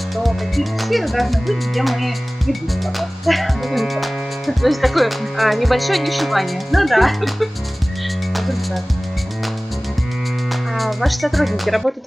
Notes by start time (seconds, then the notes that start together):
Already playing: F#2
0.12 closed hi-hat, shaker
0.26 F#2, kick, closed hi-hat, shaker
0.39 clap, closed hi-hat, shaker
0.52 kick, claves, shaker
0.65 A2, closed hi-hat, shaker
0.80 clap, closed hi-hat, shaker
0.93 closed hi-hat, shaker
1.06 C#2, shaker
1.19 C#2, closed hi-hat, shaker
1.22 shaker
1.25 shaker
1.27 shaker
1.29 shaker
1.31 closed hi-hat, shaker
1.34 B2, kick, shaker
1.47 closed hi-hat, shaker
1.61 shaker
1.74 closed hi-hat, shaker
1.87 clap, closed hi-hat, shaker
2.01 shaker
2.15 shaker
2.28 closed hi-hat, shaker
2.41 kick, closed hi-hat, shaker
2.55 closed hi-hat, claves, shaker
2.68 F#2, kick, shaker
2.82 closed hi-hat, shaker
2.95 clap, closed hi-hat, shaker
3.10 shaker
3.22 F#2, shaker
3.36 closed hi-hat, shaker
3.49 C#3, kick, closed hi-hat, shaker
3.63 closed hi-hat, shaker
3.77 shaker
3.90 closed hi-hat, claves, shaker
4.03 clap, closed hi-hat, shaker
4.18 shaker
4.31 shaker
4.44 closed hi-hat, shaker
4.57 C#3, kick, closed hi-hat, shaker
4.71 closed hi-hat, shaker
4.84 kick, claves, shaker
4.98 closed hi-hat, shaker
5.12 clap, closed hi-hat, shaker
5.26 shaker
5.39 shaker
5.52 closed hi-hat, shaker
5.65 C#3, kick, closed hi-hat, shaker
5.79 closed hi-hat, shaker
5.93 shaker
6.06 closed hi-hat, shaker
6.20 clap, closed hi-hat, shaker
6.30 shaker
6.39 shaker
6.47 shaker
6.60 closed hi-hat, shaker
6.65 shaker
6.70 kick, shaker
6.74 closed hi-hat, shaker
6.87 closed hi-hat, claves, shaker
7.01 G#2, kick, shaker
7.08 shaker
7.14 closed hi-hat
7.28 clap, closed hi-hat, shaker
7.41 claves, shaker
7.55 C#2, shaker
7.64 shaker
7.69 closed hi-hat, shaker
7.74 shaker
7.82 F#2, kick, closed hi-hat, shaker
7.96 closed hi-hat, shaker
8.09 shaker
8.22 closed hi-hat, claves, shaker
8.36 clap, closed hi-hat, shaker
8.41 shaker
8.45 shaker
8.50 shaker
8.54 shaker
8.59 shaker
8.63 shaker
8.76 closed hi-hat, shaker
8.90 F#2, kick, closed hi-hat, shaker
9.04 closed hi-hat, shaker
9.17 kick, claves, shaker
9.30 A2, closed hi-hat, shaker
9.44 clap, closed hi-hat, shaker
9.57 closed hi-hat, shaker
9.71 C#2, shaker
9.84 C#2, closed hi-hat, shaker
9.98 B2, kick, closed hi-hat, shaker
10.12 closed hi-hat, shaker
10.25 shaker
10.39 closed hi-hat, shaker
10.52 clap, shaker
10.66 shaker
10.79 shaker
10.92 closed hi-hat, shaker
11.06 kick, closed hi-hat, shaker
11.20 closed hi-hat, claves, shaker
11.33 F#2, kick, shaker
11.47 closed hi-hat, shaker
11.60 clap, closed hi-hat, shaker
11.74 claves, shaker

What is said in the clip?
что какие-то сферы должны быть, где мы не будем работать. То есть такое а, небольшое нишевание. Ну да. Скажем так. А ваши сотрудники работают